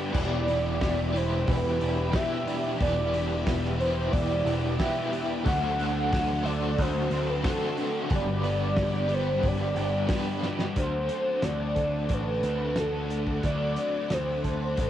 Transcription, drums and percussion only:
0.14 kick, crash
0.48 open hi-hat
0.81 kick, snare, open hi-hat
1.16 open hi-hat
1.48 kick, open hi-hat
1.81 open hi-hat
2.13 kick, snare, open hi-hat
2.48 open hi-hat
2.80 kick, open hi-hat
3.14 open hi-hat
3.47 kick, snare, open hi-hat
3.64 snare
3.80 open hi-hat
4.13 kick, open hi-hat
4.47 open hi-hat
4.80 kick, snare, open hi-hat
5.13 open hi-hat
5.46 kick, open hi-hat
5.80 open hi-hat
6.13 kick, snare, open hi-hat
6.46 open hi-hat
6.79 kick, open hi-hat
7.11 open hi-hat
7.44 kick, snare, open hi-hat
7.77 open hi-hat
8.10 kick, open hi-hat
8.44 open hi-hat
8.76 kick, snare, open hi-hat
8.93 snare
9.09 open hi-hat
9.43 kick, open hi-hat
9.76 open hi-hat
10.09 kick, snare, open hi-hat
10.43 snare
10.59 snare
10.76 kick, closed hi-hat
11.09 closed hi-hat
11.42 snare, closed hi-hat
11.76 kick, closed hi-hat
12.09 kick, closed hi-hat
12.43 closed hi-hat
12.76 snare, closed hi-hat
13.10 closed hi-hat
13.27 kick
13.43 kick, closed hi-hat
13.76 closed hi-hat
14.10 snare, closed hi-hat
14.44 kick, closed hi-hat
14.77 kick, closed hi-hat

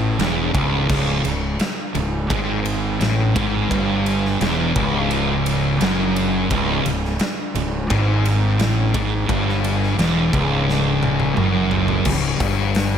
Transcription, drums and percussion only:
0.19 snare, ride
0.55 kick, ride
0.90 kick, crash
1.25 ride
1.59 snare, ride
1.95 ride
2.30 kick, ride
2.65 ride
3.01 snare, ride
3.36 kick, ride
3.71 kick, ride
4.06 ride
4.25 snare
4.41 snare, ride
4.76 kick, ride
5.11 ride
5.46 snare, ride
5.81 snare, ride
6.16 ride
6.50 kick, ride
6.86 ride
7.05 snare
7.19 snare, ride
7.55 ride
7.90 kick, ride
8.25 snare, ride
8.59 snare, ride
8.94 kick, ride
9.29 kick, ride
9.49 snare
9.64 ride
9.83 snare
9.99 snare, ride
10.33 kick, ride
10.69 snare
11.03 high tom
11.20 high tom
11.37 mid tom
11.71 floor tom
11.88 floor tom
12.05 kick, crash
12.40 kick, open hi-hat
12.75 snare, open hi-hat

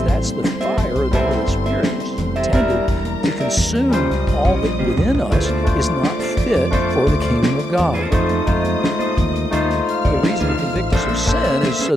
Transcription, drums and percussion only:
0.08 kick, closed hi-hat
0.25 closed hi-hat, high conga
0.43 snare, muted conga
0.59 closed hi-hat, high conga
0.78 kick, closed hi-hat, low conga
0.96 closed hi-hat
1.13 kick, closed hi-hat, high conga
1.31 snare, closed hi-hat
1.48 kick, closed hi-hat
1.66 closed hi-hat
1.83 snare, muted conga, high conga
2.00 closed hi-hat, muted conga
2.18 closed hi-hat, low conga
2.36 closed hi-hat
2.53 kick, closed hi-hat
2.70 closed hi-hat, high conga
2.88 kick, closed hi-hat
3.05 closed hi-hat, high conga
3.24 snare
3.39 closed hi-hat, muted conga, high conga
3.57 kick, snare, closed hi-hat, low conga
3.75 closed hi-hat
3.93 closed hi-hat, high conga
4.11 snare, closed hi-hat
4.27 kick, closed hi-hat
4.45 kick, closed hi-hat
4.63 snare, high conga
4.80 high tom
4.97 mid tom, low conga
5.15 floor tom
5.32 kick, closed hi-hat, muted conga, low conga
5.49 closed hi-hat, high conga
5.67 kick, closed hi-hat
5.84 closed hi-hat, high conga
6.02 snare, muted conga
6.19 closed hi-hat, high conga
6.37 kick, snare, closed hi-hat, low conga
6.56 closed hi-hat
6.73 kick, closed hi-hat, high conga
6.89 closed hi-hat, muted conga
7.07 kick, closed hi-hat
7.25 closed hi-hat
7.43 snare, muted conga, high conga
7.59 closed hi-hat, muted conga
7.78 closed hi-hat, low conga
7.95 closed hi-hat
8.12 kick, closed hi-hat, muted conga, low conga
8.29 closed hi-hat, muted conga, high conga
8.47 kick, closed hi-hat
8.65 closed hi-hat, high conga
8.82 snare, muted conga
8.99 closed hi-hat, high conga
9.17 kick, closed hi-hat, low conga
9.36 closed hi-hat
9.53 closed hi-hat, muted conga, high conga
9.70 snare, closed hi-hat, muted conga
9.89 closed hi-hat
10.05 kick, closed hi-hat
10.23 snare, high conga
10.40 closed hi-hat, muted conga
10.58 open hi-hat, low conga
10.76 closed hi-hat
10.93 kick, closed hi-hat, muted conga, low conga
11.09 closed hi-hat, muted conga, high conga
11.27 kick, closed hi-hat
11.44 closed hi-hat, high conga
11.63 snare
11.79 closed hi-hat, high conga

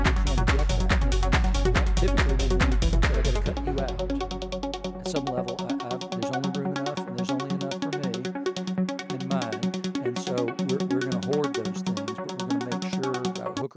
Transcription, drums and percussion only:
0.06 kick, clap, closed hi-hat, mid tom, shaker
0.16 closed hi-hat
0.27 closed hi-hat, open hi-hat, shaker
0.38 closed hi-hat, mid tom, shaker
0.48 kick, snare, clap, closed hi-hat, shaker
0.59 snare, closed hi-hat
0.69 closed hi-hat, mid tom, open hi-hat, shaker
0.80 closed hi-hat, shaker
0.91 kick, clap, closed hi-hat, shaker
1.01 closed hi-hat, mid tom, shaker
1.12 closed hi-hat, open hi-hat, shaker
1.23 closed hi-hat, shaker
1.33 kick, snare, clap, closed hi-hat, mid tom, shaker
1.44 snare, closed hi-hat
1.54 closed hi-hat, open hi-hat, shaker
1.65 closed hi-hat, mid tom, shaker
1.76 kick, clap, closed hi-hat, shaker
1.86 closed hi-hat, shaker
1.97 closed hi-hat, mid tom, open hi-hat, shaker
2.08 closed hi-hat, shaker
2.18 kick, snare, clap, closed hi-hat, shaker
2.29 closed hi-hat, mid tom
2.39 snare, closed hi-hat, open hi-hat, shaker
2.50 closed hi-hat, shaker
2.61 kick, clap, closed hi-hat, mid tom, shaker
2.72 closed hi-hat, shaker
2.82 kick, closed hi-hat, open hi-hat, shaker
2.93 closed hi-hat, mid tom, shaker
3.03 kick, snare, clap, closed hi-hat, shaker
3.14 closed hi-hat, shaker
3.25 closed hi-hat, mid tom, open hi-hat, shaker
3.35 closed hi-hat, shaker
3.46 closed hi-hat
3.57 closed hi-hat
3.78 closed hi-hat
3.88 closed hi-hat
3.99 closed hi-hat
4.10 closed hi-hat
4.20 closed hi-hat
4.31 closed hi-hat
4.42 closed hi-hat
4.52 closed hi-hat
4.63 closed hi-hat
4.74 closed hi-hat
4.84 closed hi-hat
5.06 closed hi-hat
5.16 closed hi-hat
5.27 closed hi-hat
5.48 closed hi-hat
5.59 closed hi-hat
5.70 closed hi-hat
5.80 closed hi-hat
5.91 closed hi-hat
6.01 closed hi-hat
6.12 closed hi-hat
6.22 closed hi-hat
6.33 closed hi-hat
6.44 closed hi-hat
6.55 closed hi-hat
6.76 closed hi-hat
6.86 closed hi-hat
6.97 closed hi-hat
7.18 closed hi-hat
7.29 closed hi-hat
7.40 closed hi-hat
7.50 closed hi-hat
7.61 closed hi-hat
7.71 closed hi-hat
7.82 closed hi-hat
7.93 closed hi-hat
8.03 closed hi-hat
8.14 closed hi-hat
8.25 closed hi-hat
8.46 closed hi-hat
8.56 closed hi-hat
8.67 closed hi-hat
8.89 closed hi-hat
8.99 closed hi-hat
9.10 closed hi-hat
9.20 closed hi-hat
9.31 closed hi-hat
9.42 closed hi-hat
9.52 closed hi-hat
9.63 closed hi-hat
9.74 closed hi-hat
9.84 closed hi-hat
9.95 closed hi-hat
10.16 closed hi-hat
10.27 closed hi-hat
10.38 closed hi-hat
10.59 closed hi-hat
10.69 closed hi-hat
10.80 closed hi-hat
10.91 closed hi-hat
11.01 closed hi-hat
11.12 closed hi-hat
11.23 closed hi-hat
11.33 closed hi-hat
11.44 closed hi-hat
11.54 closed hi-hat
11.65 closed hi-hat
11.86 closed hi-hat
11.97 closed hi-hat
12.08 closed hi-hat
12.29 closed hi-hat
12.40 closed hi-hat
12.50 closed hi-hat
12.61 closed hi-hat
12.72 closed hi-hat
12.82 closed hi-hat
12.93 closed hi-hat
13.03 closed hi-hat
13.14 closed hi-hat
13.25 closed hi-hat
13.35 closed hi-hat
13.57 closed hi-hat

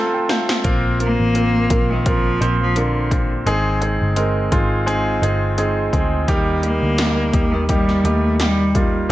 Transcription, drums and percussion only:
0.29 snare
0.49 snare
0.64 kick, closed hi-hat
1.00 closed hi-hat
1.35 closed hi-hat
1.70 kick, closed hi-hat
2.06 kick, closed hi-hat
2.42 closed hi-hat
2.76 closed hi-hat
3.11 kick, closed hi-hat
3.47 closed hi-hat
3.82 closed hi-hat
4.16 closed hi-hat
4.52 kick, closed hi-hat
4.88 closed hi-hat
5.23 closed hi-hat
5.58 closed hi-hat
5.93 kick, closed hi-hat
6.28 kick, closed hi-hat
6.63 closed hi-hat
6.98 snare, closed hi-hat
7.33 kick, closed hi-hat
7.69 kick, closed hi-hat
7.89 snare
8.05 closed hi-hat
8.40 snare, closed hi-hat
8.75 kick, closed hi-hat

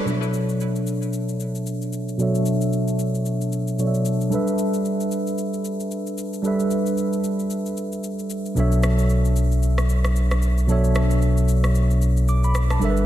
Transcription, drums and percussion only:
0.07 shaker
0.23 shaker
0.34 shaker
0.49 shaker
0.61 shaker
0.76 shaker
0.87 shaker
1.02 shaker
1.13 shaker
1.29 shaker
1.40 shaker
1.55 shaker
1.67 shaker
1.82 shaker
1.93 shaker
2.09 shaker
2.19 shaker
2.35 shaker
2.46 shaker
2.61 shaker
2.73 shaker
2.88 shaker
2.99 shaker
3.15 shaker
3.26 shaker
3.41 shaker
3.52 shaker
3.68 shaker
3.79 shaker
3.94 shaker
4.05 shaker
4.21 shaker
4.32 shaker
4.48 shaker
4.58 shaker
4.74 shaker
4.85 shaker
5.01 shaker
5.12 shaker
5.27 shaker
5.38 shaker
5.54 shaker
5.65 shaker
5.80 shaker
5.91 shaker
6.07 shaker
6.18 shaker
6.33 shaker
6.44 shaker
6.60 shaker
6.71 shaker
6.86 shaker
6.98 shaker
7.13 shaker
7.24 shaker
7.39 shaker
7.50 shaker
7.66 shaker
7.77 shaker
7.92 shaker
8.04 shaker
8.19 shaker
8.30 shaker
8.46 shaker
8.57 shaker
8.72 shaker
8.83 cross-stick, shaker
8.99 shaker
9.10 shaker
9.25 shaker
9.36 shaker
9.52 shaker
9.63 shaker
9.78 cross-stick, shaker
9.89 shaker
10.05 cross-stick, shaker
10.16 shaker
10.31 cross-stick, shaker
10.42 shaker
10.58 shaker
10.69 shaker
10.84 shaker
10.95 cross-stick, shaker
11.11 shaker
11.22 shaker
11.37 shaker
11.48 shaker
11.64 cross-stick, shaker
11.75 shaker
11.91 shaker
12.02 shaker
12.17 shaker
12.28 shaker
12.44 shaker
12.55 cross-stick, shaker
12.70 cross-stick, shaker
12.82 shaker
12.97 shaker

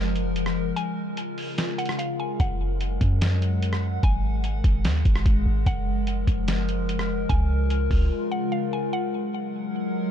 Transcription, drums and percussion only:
0.16 closed hi-hat
0.36 closed hi-hat
0.46 cross-stick
0.77 closed hi-hat
1.17 closed hi-hat
1.38 open hi-hat
1.58 snare, closed hi-hat
1.79 closed hi-hat
1.86 cross-stick, closed hi-hat
1.92 closed hi-hat
1.99 closed hi-hat
2.40 kick, closed hi-hat
2.81 closed hi-hat
3.01 kick, closed hi-hat
3.21 snare, closed hi-hat
3.42 closed hi-hat
3.62 closed hi-hat
3.73 cross-stick
4.03 kick, closed hi-hat
4.44 closed hi-hat
4.64 kick, closed hi-hat
4.85 snare, closed hi-hat
5.05 kick, closed hi-hat
5.16 cross-stick
5.26 kick, closed hi-hat
5.66 kick, closed hi-hat
6.07 closed hi-hat
6.27 kick, closed hi-hat
6.48 snare, closed hi-hat
6.69 closed hi-hat
6.89 closed hi-hat
6.99 cross-stick
7.30 kick, closed hi-hat
7.70 closed hi-hat
7.91 kick, open hi-hat

